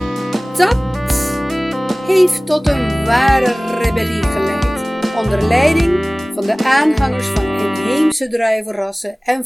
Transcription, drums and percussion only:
0.16 snare, closed hi-hat
0.33 snare, closed hi-hat
0.55 closed hi-hat
0.71 kick, closed hi-hat
0.94 closed hi-hat
1.10 kick, closed hi-hat
1.34 closed hi-hat
1.50 closed hi-hat
1.71 closed hi-hat
1.89 snare, closed hi-hat
2.10 closed hi-hat
2.27 closed hi-hat
2.51 closed hi-hat
2.66 kick, closed hi-hat
2.90 closed hi-hat
3.06 closed hi-hat
3.28 kick, closed hi-hat
3.46 snare, closed hi-hat
3.68 closed hi-hat
3.84 kick, closed hi-hat
4.06 closed hi-hat
4.23 kick, closed hi-hat
4.47 closed hi-hat
4.62 kick, closed hi-hat
4.85 closed hi-hat
5.02 snare, closed hi-hat
5.24 closed hi-hat
5.41 closed hi-hat
5.64 snare, closed hi-hat
5.80 kick, closed hi-hat
6.03 closed hi-hat
6.19 closed hi-hat
6.42 snare, closed hi-hat
6.59 snare, closed hi-hat
6.81 closed hi-hat
6.97 kick, closed hi-hat
7.19 closed hi-hat
7.36 kick, closed hi-hat
7.59 closed hi-hat
7.76 closed hi-hat
7.97 closed hi-hat

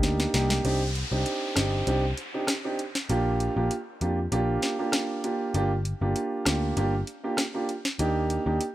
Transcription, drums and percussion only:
0.03 snare, closed hi-hat
0.20 snare
0.34 snare, closed hi-hat
0.50 snare
0.65 closed hi-hat
0.95 closed hi-hat
1.26 closed hi-hat
1.56 cross-stick, snare, closed hi-hat
1.87 closed hi-hat
2.17 closed hi-hat
2.47 cross-stick, snare, closed hi-hat
2.79 closed hi-hat
2.95 snare
3.10 closed hi-hat
3.40 closed hi-hat
3.71 closed hi-hat
4.01 closed hi-hat
4.32 closed hi-hat
4.62 snare, closed hi-hat
4.92 cross-stick, snare, closed hi-hat
5.24 closed hi-hat
5.54 closed hi-hat
5.85 closed hi-hat
6.16 closed hi-hat
6.46 cross-stick, snare, closed hi-hat
6.77 closed hi-hat
7.07 closed hi-hat
7.37 cross-stick, snare, closed hi-hat
7.69 closed hi-hat
7.85 snare
7.99 closed hi-hat
8.30 closed hi-hat
8.61 closed hi-hat

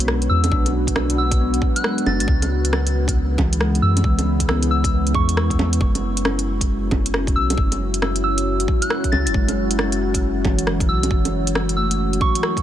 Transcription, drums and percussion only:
0.00 closed hi-hat
0.08 cross-stick
0.22 closed hi-hat
0.44 closed hi-hat, low bongo
0.52 kick
0.66 closed hi-hat, low bongo
0.87 kick, closed hi-hat
0.96 cross-stick, low bongo
1.10 closed hi-hat
1.31 kick, closed hi-hat
1.54 closed hi-hat
1.62 kick
1.76 closed hi-hat
1.84 cross-stick
1.98 closed hi-hat
2.06 low bongo
2.20 closed hi-hat
2.28 kick
2.42 closed hi-hat, low bongo
2.65 closed hi-hat
2.73 cross-stick, low bongo
2.87 closed hi-hat
3.08 kick, closed hi-hat
3.38 kick, low bongo
3.53 closed hi-hat
3.61 cross-stick
3.75 closed hi-hat
3.97 closed hi-hat, low bongo
4.04 kick
4.19 closed hi-hat, low bongo
4.40 kick, closed hi-hat
4.49 cross-stick, low bongo
4.63 closed hi-hat
4.84 kick, closed hi-hat
5.07 closed hi-hat
5.14 kick
5.29 closed hi-hat
5.37 cross-stick
5.50 kick, closed hi-hat
5.59 low bongo
5.73 closed hi-hat
5.81 kick
5.95 closed hi-hat, low bongo
6.17 closed hi-hat
6.25 cross-stick, low bongo
6.39 closed hi-hat
6.61 kick, closed hi-hat
6.91 kick, low bongo
7.06 closed hi-hat
7.14 cross-stick
7.27 kick, closed hi-hat
7.50 closed hi-hat, low bongo
7.58 kick
7.72 closed hi-hat, low bongo
7.94 closed hi-hat
8.02 cross-stick, low bongo
8.16 closed hi-hat
8.38 closed hi-hat
8.60 closed hi-hat
8.68 kick
8.82 closed hi-hat
8.90 cross-stick
9.04 kick, closed hi-hat
9.13 low bongo
9.27 closed hi-hat
9.34 kick
9.49 closed hi-hat, low bongo
9.71 closed hi-hat
9.79 cross-stick, low bongo
9.92 closed hi-hat
10.14 kick, closed hi-hat
10.45 kick, low bongo
10.59 closed hi-hat
10.67 cross-stick
10.80 kick, closed hi-hat
11.03 closed hi-hat, low bongo
11.11 kick
11.25 closed hi-hat, low bongo
11.47 closed hi-hat
11.55 cross-stick, low bongo
11.69 closed hi-hat
11.91 closed hi-hat
12.13 closed hi-hat
12.21 kick
12.35 closed hi-hat
12.43 cross-stick
12.57 kick, closed hi-hat

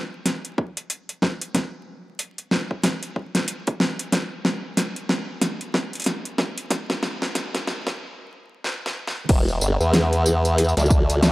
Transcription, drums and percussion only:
0.26 snare, closed hi-hat
0.45 closed hi-hat
0.58 kick
0.77 closed hi-hat
0.90 closed hi-hat
1.09 closed hi-hat
1.22 kick, snare
1.41 closed hi-hat
1.55 kick, snare, closed hi-hat
2.19 closed hi-hat
2.38 closed hi-hat
2.51 snare
2.71 kick
2.83 kick, snare, closed hi-hat
3.03 closed hi-hat
3.16 kick
3.35 snare, closed hi-hat
3.48 closed hi-hat
3.67 kick, closed hi-hat
3.80 snare
3.99 closed hi-hat
4.12 kick, snare, closed hi-hat
4.45 snare
4.77 snare, closed hi-hat
4.96 closed hi-hat
5.09 snare
5.42 snare, closed hi-hat
5.61 closed hi-hat
5.74 kick, snare
5.93 closed hi-hat
5.95 closed hi-hat
6.00 closed hi-hat
6.02 closed hi-hat
6.04 snare, closed hi-hat
6.06 closed hi-hat
6.25 closed hi-hat
6.38 kick, snare
6.58 closed hi-hat
6.71 kick, snare, closed hi-hat
6.90 snare
7.03 snare
7.22 snare
7.35 snare, closed hi-hat
7.55 snare, closed hi-hat
7.67 snare
7.87 kick, snare
8.64 snare
8.86 snare
9.08 snare
9.29 kick, closed hi-hat, crash, tambourine
9.48 tambourine
9.61 tambourine
9.80 tambourine
9.93 snare, closed hi-hat, tambourine
10.13 closed hi-hat, tambourine
10.26 tambourine
10.45 closed hi-hat, tambourine
10.58 closed hi-hat, tambourine
10.65 tambourine
10.69 tambourine
10.77 snare, closed hi-hat, tambourine
10.80 tambourine
10.86 tambourine
10.90 kick, tambourine
11.10 closed hi-hat, tambourine
11.23 snare, closed hi-hat, tambourine

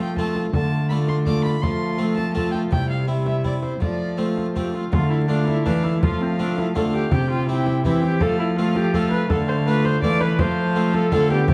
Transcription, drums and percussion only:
0.17 frame drum
0.35 frame drum
0.53 frame drum
1.08 frame drum
1.26 frame drum
1.46 frame drum
1.63 frame drum
2.18 frame drum
2.37 frame drum
2.54 frame drum
2.72 frame drum
3.26 frame drum
3.44 frame drum
3.63 frame drum
3.82 frame drum
4.38 frame drum
4.56 frame drum
4.74 frame drum
4.93 frame drum
5.48 frame drum
5.66 frame drum
5.85 frame drum
6.03 frame drum
6.58 frame drum
6.76 frame drum
6.93 frame drum
7.11 frame drum
7.67 frame drum
7.85 frame drum
8.03 frame drum
8.21 frame drum
8.75 frame drum
8.94 frame drum
9.12 frame drum
9.30 frame drum
9.85 frame drum
10.02 frame drum
10.21 frame drum
10.39 frame drum
10.94 frame drum
11.12 frame drum
11.30 frame drum
11.48 frame drum

